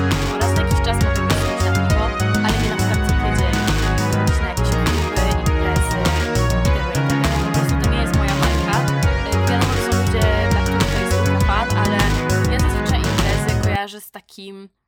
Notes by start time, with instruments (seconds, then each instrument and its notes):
Already playing: analog polysynth F#3 C#4 F#4 A#4, analog synth pad F#3 A#3 C#4, supersaw synth G#4
0.11 picked electric bass F#1, clean electric guitar C#4, snare, clap, closed hi-hat
0.26 clean electric guitar A#3
0.41 picked electric bass F#2, clean electric guitar F#3, analog polysynth F#3 C#4 F#4 C#5, supersaw synth A#4, open hi-hat
0.56 picked electric bass F#2, clean electric guitar C#3, kick, closed hi-hat
0.71 picked electric bass F#1, analog polysynth F#3 C#4 F#4 A#4, clean electric guitar C#4, kick, closed hi-hat
0.86 clean electric guitar A#3
1.01 picked electric bass F#2, analog polysynth F#3 C#4 F#4 A#4, clean electric guitar F#3, supersaw synth C#5, kick, closed hi-hat
1.16 picked electric bass F#2, clean electric guitar C#3, closed hi-hat
1.30 picked electric bass F#1, clean electric guitar C#4, supersaw synth D#5, snare, clap, closed hi-hat
1.45 analog polysynth F#3 C#4 F#4 C#5, clean electric guitar A#3
1.60 picked electric bass F#2, clean electric guitar F#3, supersaw synth F5, open hi-hat
1.75 picked electric bass F#2, clean electric guitar C#3, closed hi-hat
1.90 picked electric bass G#1, analog polysynth G#2 G#3 B3 D#4 F#4 B4, analog synth pad D#3 G#3 B3 F#4, clean electric guitar B3, supersaw synth D#5, kick, closed hi-hat
2.05 clean electric guitar G#3
2.19 picked electric bass G#2, clean electric guitar F#3, supersaw synth F#5, closed hi-hat
2.34 analog polysynth G#2 G#3 B3 D#4 F#4 B4, picked electric bass G#2, clean electric guitar D#3, closed hi-hat
2.49 picked electric bass G#1, clean electric guitar B3, snare, clap, closed hi-hat
2.64 clean electric guitar G#3
2.79 analog polysynth G#2 G#3 B3 D#4 F#4 C#5, picked electric bass G#2, clean electric guitar F#3, open hi-hat
2.94 picked electric bass G#2, clean electric guitar D#3, kick, closed hi-hat
3.09 picked electric bass G#1, analog polysynth G#2 G#3 B3 D#4 F#4 B4, clean electric guitar B3, kick, closed hi-hat
3.23 clean electric guitar G#3
3.38 analog polysynth G#2 G#3 B3 D#4 F#4 B4, picked electric bass G#2, clean electric guitar B3, kick, closed hi-hat
3.53 picked electric bass G#2, clean electric guitar B3, snare, closed hi-hat
3.68 picked electric bass G#1, clean electric guitar D#4, supersaw synth F#4, snare, clap, closed hi-hat
3.83 analog polysynth G#2 G#3 B3 D#4 F#4 C#5, clean electric guitar G#4
3.98 picked electric bass G#2, clean electric guitar B3, supersaw synth B4, open hi-hat
4.13 picked electric bass G#2, clean electric guitar D#3, closed hi-hat
4.27 picked electric bass D#2, analog polysynth D#3 D#4 F#4 A#4, analog synth pad A#3 D#4, clean electric guitar D#4, supersaw synth A#4, kick, closed hi-hat
4.42 clean electric guitar A#3
4.57 picked electric bass A#1, clean electric guitar F#3, supersaw synth G#4, closed hi-hat
4.72 picked electric bass A#1, clean electric guitar D#3, analog polysynth D#3 D#4 F#4 A#4, closed hi-hat
4.87 picked electric bass D#2, clean electric guitar D#4, snare, clap, closed hi-hat
5.02 clean electric guitar A#3
5.16 picked electric bass A#1, analog polysynth D#3 D#4 F#4 C#5, clean electric guitar F#3, open hi-hat
5.31 picked electric bass A#1, clean electric guitar D#3, kick, closed hi-hat
5.46 picked electric bass D#2, analog polysynth D#3 D#4 F#4 A#4, clean electric guitar D#4, supersaw synth A#4, kick, closed hi-hat
5.61 clean electric guitar A#3
5.76 picked electric bass A#1, analog polysynth D#3 D#4 F#4 A#4, clean electric guitar F#3, kick, closed hi-hat
5.91 picked electric bass A#1, clean electric guitar D#3, closed hi-hat
6.06 picked electric bass D#2, clean electric guitar D#4, snare, clap, closed hi-hat
6.21 analog polysynth D#3 D#4 F#4 C#5, clean electric guitar A#3
6.35 picked electric bass A#1, clean electric guitar F#3, supersaw synth C#5, open hi-hat
6.50 picked electric bass A#1, clean electric guitar D#3, closed hi-hat
6.65 picked electric bass C#2, analog polysynth C#3 G#3 C#4 D#4 F4 C#5, analog synth pad D#3 F3 G#3 C#4 F4, clean electric guitar G#3, supersaw synth B4, kick, closed hi-hat
6.80 clean electric guitar F3
6.95 picked electric bass C#3, clean electric guitar D#3, supersaw synth A#4, closed hi-hat
7.10 analog polysynth C#3 G#3 C#4 D#4 F4 C#5, picked electric bass C#3, clean electric guitar C#3, closed hi-hat
7.24 picked electric bass C#2, clean electric guitar G#3, supersaw synth G#4, snare, clap, closed hi-hat
7.40 clean electric guitar F3
7.54 analog polysynth C#3 G#3 C#4 D#4 F4 D#5, picked electric bass C#3, clean electric guitar D#3, open hi-hat
7.69 picked electric bass C#3, clean electric guitar C#3, kick, closed hi-hat
7.84 picked electric bass C#2, analog polysynth C#3 G#3 C#4 D#4 F4 C#5, clean electric guitar G#3, kick, closed hi-hat
7.99 clean electric guitar F3
8.14 analog polysynth C#3 G#3 C#4 D#4 F4 C#5, picked electric bass C#3, clean electric guitar D#3, kick, closed hi-hat
8.28 picked electric bass C#3, clean electric guitar C#3, snare, closed hi-hat
8.43 picked electric bass C#2, clean electric guitar G#3, supersaw synth F4, snare, clap, closed hi-hat
8.58 analog polysynth C#3 G#3 C#4 D#4 F4 D#5, clean electric guitar F3
8.73 picked electric bass C#3, clean electric guitar D#3, supersaw synth B4, open hi-hat
8.88 picked electric bass C#3, clean electric guitar C#3, closed hi-hat
9.03 picked electric bass F#1, analog polysynth F#3 C#4 F#4 A#4, analog synth pad F#3 A#3, clean electric guitar C#4, supersaw synth A#4, kick, closed hi-hat
9.18 clean electric guitar A#3
9.32 picked electric bass F#2, clean electric guitar F#3, supersaw synth G#4, closed hi-hat
9.47 picked electric bass F#2, clean electric guitar C#3, analog polysynth F#3 C#4 F#4 A#4, closed hi-hat
9.62 picked electric bass F#1, clean electric guitar C#4, supersaw synth F#4, snare, clap, closed hi-hat
9.77 clean electric guitar A#3
9.92 picked electric bass F#2, analog polysynth F#3 C#4 F#4 C#5, clean electric guitar F#3, open hi-hat
10.07 picked electric bass F#2, clean electric guitar C#3, kick, closed hi-hat
10.21 picked electric bass F#1, analog polysynth F#3 C#4 F#4 A#4, clean electric guitar C#4, supersaw synth A#4, kick, closed hi-hat
10.37 clean electric guitar A#3
10.51 picked electric bass F#2, analog polysynth F#3 C#4 F#4 A#4, clean electric guitar F#3, kick, closed hi-hat
10.66 picked electric bass F#2, clean electric guitar C#3, closed hi-hat
10.81 picked electric bass F#1, clean electric guitar C#4, supersaw synth C#5, snare, clap, closed hi-hat
10.96 analog polysynth F#3 C#4 F#4 C#5, clean electric guitar A#3
11.11 picked electric bass F#2, clean electric guitar F#3, supersaw synth B4, open hi-hat
11.25 picked electric bass F#2, clean electric guitar C#3, closed hi-hat
11.40 picked electric bass G#1, analog polysynth G#2 G#3 B3 D#4 F#4 B4, analog synth pad D#3 G#3 B3 F#4, clean electric guitar B3, kick, closed hi-hat
11.55 clean electric guitar G#3
11.70 picked electric bass G#2, clean electric guitar F#3, closed hi-hat
11.85 analog polysynth G#2 G#3 B3 D#4 F#4 B4, picked electric bass G#2, clean electric guitar D#3, closed hi-hat
12.00 picked electric bass G#1, clean electric guitar B3, snare, clap, closed hi-hat
12.15 clean electric guitar G#3
12.29 analog polysynth G#2 G#3 B3 D#4 F#4 C#5, picked electric bass G#2, clean electric guitar F#3, open hi-hat
12.44 picked electric bass G#2, clean electric guitar D#3, kick, closed hi-hat
12.59 picked electric bass G#1, analog polysynth G#2 G#3 B3 D#4 F#4 B4, clean electric guitar B3, kick, closed hi-hat
12.74 clean electric guitar G#3
12.89 picked electric bass G#2, clean electric guitar D#3, kick, closed hi-hat
13.04 picked electric bass G#2, clean electric guitar F#3, snare, closed hi-hat
13.19 picked electric bass G#1, analog polysynth G#2 G#3 B3 D#4 F#4 B4, clean electric guitar F#3, snare, clap, closed hi-hat, high tom
13.34 clean electric guitar G#3, high tom
13.48 picked electric bass G#2, clean electric guitar F#3, analog polysynth G#3 B3 D#4 F#4 D#5, kick, open hi-hat, mid tom
13.63 picked electric bass G#2, clean electric guitar F#3, closed hi-hat, mid tom